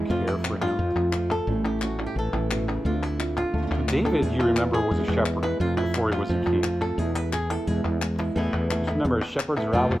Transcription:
Already playing: E2 G#3 E4
0.10 F2 C3 F3 A3 C4 F4
0.27 A3 C4 E4 F4
0.44 F3 A3 C4, clap
0.61 A3 C4 F4
0.78 F2 F3, muted nylon-string guitar stroke
0.95 F2 A3 C4 F4
1.13 F3 A3 C4 F4, clap
1.31 A4
1.47 A1 A2 E3 G3 C#4 E4
1.64 G3 C#4 E4 G4
1.81 E3 G3 C#4 E4 F#4, clap
1.98 G3 C#4 E4
2.06 G4
2.16 A1 E3 A4, muted nylon-string guitar stroke
2.33 A1 G3 C#4 E4
2.50 B2 G3 C#4 E4, clap
2.68 C#3
2.84 D2 D3 A3 C4 F4
3.03 E4
3.18 A3 C4 F4, clap
3.37 F4
3.53 D2 A3, muted nylon-string guitar stroke
3.57 D3 A3 C4 F4
3.62 D3 A3 C4 F4
3.67 D3 A3 C4 F4
3.71 D2 D3 A3 C4 F4
3.88 C3 D3 A3 C4 F4, clap
4.05 D3 A3 C4 F4 A4
4.22 E2 B2 E3 G#3 B3 E4 G#4
4.41 F4
4.56 G#3 B3 E4, clap
4.74 G#4
4.91 E2 E3 G#3, muted nylon-string guitar stroke
4.95 E3 G#3 B3 E4
5.00 G#3 B3 E4
5.04 E3 G#3 B3 E4
5.08 E2 B2 E3 G#3 B3 E4
5.25 E3 G#3 B3 E4, clap
5.42 E2 G#3 B3 E4 B4
5.59 F2 C3 F3 A3 C4 F4
5.77 A3 C4 E4 F4
5.94 C4, muted nylon-string guitar stroke, clap
6.11 A3 C4 F4
6.28 F2 C3 F3 A3 C4 F4
6.46 F2 A3 C4 F4
6.64 F3, muted nylon-string guitar stroke, clap
6.80 A3 C4 F4 A4
6.98 E2 B2 E3 G#3 B3 E4 G#4
7.15 G#3 B3 E4 B4
7.33 G#4, muted nylon-string guitar stroke, clap
7.50 G#3 B3 E4 A4
7.67 E2 B2 E3 G#3 B3 E4 G#4
7.84 E2 G#3 B3 E4
8.01 G#3, muted nylon-string guitar stroke, clap
8.19 G#3 B3 E4
8.36 E2 E3 A3 B3 E4
8.53 E2
8.70 E3 A3 B3 E4, clap
8.88 A3 B3 E4
9.04 E2, muted nylon-string guitar stroke
9.39 clap
9.56 A3 B3 E4
9.73 F2 C3 F3 A3 C4 F4
9.90 F2

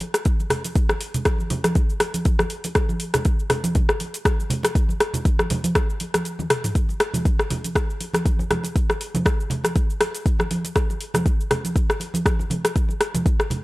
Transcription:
0.00 open hi-hat, muted conga
0.14 cross-stick, closed hi-hat, shaker
0.25 kick, closed hi-hat, shaker
0.40 muted conga, shaker
0.50 cross-stick, open hi-hat, low conga
0.64 closed hi-hat, muted conga, shaker
0.75 kick, closed hi-hat, shaker
0.89 cross-stick, muted conga, high conga, shaker
1.01 open hi-hat
1.14 closed hi-hat, low conga, shaker
1.25 kick, cross-stick, closed hi-hat, muted conga, shaker
1.38 high conga, shaker
1.50 open hi-hat, muted conga, high conga, low conga
1.64 cross-stick, closed hi-hat, high conga, shaker
1.75 kick, closed hi-hat, muted conga, shaker
1.90 shaker
2.00 cross-stick, open hi-hat, muted conga
2.14 closed hi-hat, high conga, shaker
2.25 kick, closed hi-hat, shaker
2.39 cross-stick, muted conga, high conga, shaker
2.50 open hi-hat
2.64 open hi-hat, muted conga, shaker
2.75 kick, cross-stick, closed hi-hat, shaker
2.89 muted conga, high conga, shaker
3.00 open hi-hat
3.14 cross-stick, closed hi-hat, low conga, shaker
3.25 kick, closed hi-hat, muted conga, shaker
3.39 shaker
3.50 cross-stick, open hi-hat, muted conga, high conga, low conga
3.64 closed hi-hat, high conga, shaker
3.75 kick, closed hi-hat, muted conga, low conga, shaker
3.89 cross-stick, shaker
4.00 open hi-hat, muted conga
4.14 closed hi-hat, shaker
4.25 kick, cross-stick, closed hi-hat, shaker
4.40 muted conga, shaker
4.50 open hi-hat, low conga
4.63 cross-stick, closed hi-hat, muted conga, shaker
4.75 kick, closed hi-hat, shaker
4.89 muted conga, high conga, shaker
5.00 cross-stick, open hi-hat
5.14 closed hi-hat, low conga, shaker
5.25 kick, closed hi-hat, muted conga, shaker
5.39 cross-stick, high conga, shaker
5.50 open hi-hat, muted conga, high conga, low conga
5.64 closed hi-hat, high conga, shaker
5.75 kick, cross-stick, closed hi-hat, shaker
5.90 shaker
6.00 open hi-hat, muted conga
6.14 cross-stick, closed hi-hat, high conga, shaker
6.25 closed hi-hat, shaker
6.39 high tom, muted conga, high conga, shaker
6.50 cross-stick, open hi-hat, mid tom
6.64 mid tom, open hi-hat, muted conga, shaker
6.75 kick, closed hi-hat, shaker
6.89 muted conga, shaker
7.00 cross-stick, open hi-hat
7.14 closed hi-hat, high conga, low conga, shaker
7.25 kick, closed hi-hat, muted conga, shaker
7.39 cross-stick, shaker
7.50 open hi-hat, muted conga, low conga
7.64 closed hi-hat, high conga, shaker
7.75 kick, cross-stick, closed hi-hat, shaker
7.90 shaker
8.01 open hi-hat, muted conga
8.14 cross-stick, closed hi-hat, high conga, shaker
8.26 kick, closed hi-hat, shaker
8.39 muted conga, high conga, shaker
8.51 cross-stick, open hi-hat, high conga, low conga
8.64 closed hi-hat, muted conga, shaker
8.76 kick, closed hi-hat, shaker
8.90 cross-stick, muted conga, shaker
9.01 open hi-hat
9.14 closed hi-hat, high conga, low conga, shaker
9.25 kick, cross-stick, closed hi-hat, muted conga, shaker
9.40 shaker
9.50 open hi-hat, muted conga, low conga
9.64 cross-stick, closed hi-hat, high conga, shaker
9.75 kick, closed hi-hat, muted conga, shaker
9.90 shaker
10.01 cross-stick, open hi-hat, muted conga
10.15 closed hi-hat, shaker
10.26 kick, closed hi-hat, shaker
10.39 cross-stick, muted conga, high conga, shaker
10.51 open hi-hat, high conga
10.65 closed hi-hat, muted conga, shaker
10.76 kick, cross-stick, closed hi-hat, shaker
10.90 muted conga, shaker
11.01 open hi-hat
11.14 cross-stick, closed hi-hat, high conga, low conga, shaker
11.26 kick, closed hi-hat, muted conga, shaker
11.40 shaker
11.51 cross-stick, open hi-hat, muted conga, low conga
11.65 closed hi-hat, high conga, shaker
11.76 kick, closed hi-hat, muted conga, shaker
11.90 cross-stick, shaker
12.00 open hi-hat, muted conga
12.14 closed hi-hat, high conga, shaker
12.26 kick, cross-stick, closed hi-hat, shaker
12.39 muted conga, high conga, shaker
12.50 open hi-hat, high conga, low conga
12.65 cross-stick, closed hi-hat, muted conga, shaker
12.76 kick, closed hi-hat, shaker
12.89 muted conga, shaker
13.01 cross-stick, open hi-hat
13.14 closed hi-hat, high conga, low conga, shaker
13.26 kick, closed hi-hat, shaker
13.40 cross-stick, shaker
13.50 open hi-hat, muted conga, low conga

